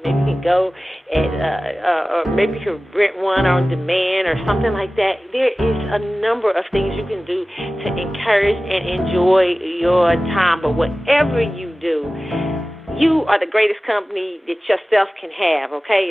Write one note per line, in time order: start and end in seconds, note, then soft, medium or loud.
0.04 0.28 C#2 medium
0.04 0.28 C#3 medium
0.04 0.28 E3 medium
0.04 0.28 A3 medium
0.04 0.28 C#4 medium
0.04 0.28 G4 medium
1.14 1.38 D2 medium
1.14 1.39 D2 medium
1.14 1.39 D3 medium
1.14 1.39 F#3 medium
1.14 1.39 A3 medium
1.14 1.39 F#4 medium
2.25 2.48 D2 medium
2.25 2.48 D2 loud
2.25 2.48 D3 medium
2.25 2.48 G3 medium
2.25 2.49 A#3 medium
2.25 2.49 G4 medium
3.36 3.60 C2 medium
3.36 3.60 C3 medium
3.36 3.59 E3 medium
3.36 3.60 G3 medium
3.36 3.60 C4 medium
3.36 3.60 G4 medium
4.26 4.33 B1 soft
4.33 4.40 C2 medium
4.33 4.39 C2 medium
4.39 4.47 C#2 medium
4.46 4.71 D2 medium
4.46 4.71 D2 loud
4.46 4.70 D3 medium
4.46 4.70 G3 medium
4.46 4.71 A#3 medium
4.46 4.71 G4 medium
5.58 5.83 D2 medium
5.58 5.83 D3 medium
5.58 5.83 F#3 medium
5.58 5.83 A3 medium
5.58 5.83 F#4 medium
6.72 6.97 G1 medium
6.72 6.97 G2 medium
6.72 6.96 D3 medium
6.72 6.97 G3 medium
6.72 6.97 A#3 medium
6.72 6.97 G4 medium
7.57 7.81 D2 soft
7.57 7.82 D2 soft
7.57 7.81 D3 soft
7.57 7.81 G3 soft
7.57 7.81 A#3 soft
7.57 7.81 G4 soft
7.85 8.09 G1 medium
7.85 8.10 G1 medium
7.85 8.09 G2 medium
7.85 8.09 D3 medium
7.85 8.09 G3 medium
7.85 8.09 A#3 medium
7.85 8.09 G4 medium
8.41 8.65 D2 medium
8.41 8.66 D2 medium
8.41 8.66 D3 soft
8.41 8.66 G3 soft
8.41 8.66 A#3 soft
8.41 8.66 G4 soft
8.76 8.83 C#2 soft
8.76 8.84 C#2 soft
8.84 8.90 D2 medium
8.84 8.91 D2 medium
8.91 8.98 D#2 medium
8.91 8.97 D#2 medium
8.97 9.21 E2 medium
8.97 9.21 D3 medium
8.97 9.21 E3 medium
8.97 9.21 G#3 medium
8.97 9.21 B3 medium
8.97 9.21 E4 medium
9.80 10.05 B1 soft
9.80 10.05 B1 medium
9.80 10.05 B2 soft
9.80 10.04 D3 soft
9.80 10.05 G#3 soft
9.80 10.05 B3 soft
9.80 10.05 E4 soft
10.08 10.32 E2 medium
10.08 10.33 E2 medium
10.08 10.32 D3 medium
10.08 10.33 E3 medium
10.08 10.33 G#3 medium
10.08 10.33 B3 medium
10.08 10.33 E4 medium
10.64 10.88 B1 medium
10.64 10.88 B2 medium
10.64 10.88 D3 soft
10.64 10.88 G#3 soft
10.64 10.88 B3 soft
10.64 10.88 E4 medium
11.19 11.43 E2 medium
11.19 11.43 C#3 medium
11.19 11.43 E3 medium
11.19 11.43 G3 medium
11.19 11.44 A3 medium
11.19 11.44 E4 medium
12.03 12.27 E2 medium
12.03 12.27 C#3 soft
12.03 12.27 E3 medium
12.03 12.27 G3 soft
12.03 12.27 A3 soft
12.03 12.27 E4 soft
12.31 12.54 E2 medium
12.31 12.55 E2 medium
12.31 12.54 C#3 medium
12.31 12.55 E3 medium
12.31 12.55 G3 medium
12.31 12.55 A3 medium
12.31 12.55 E4 medium
12.87 13.11 E2 medium
12.87 13.11 C#3 soft
12.87 13.11 E3 medium
12.87 13.11 G3 soft
12.87 13.11 A3 soft
12.87 13.11 E4 soft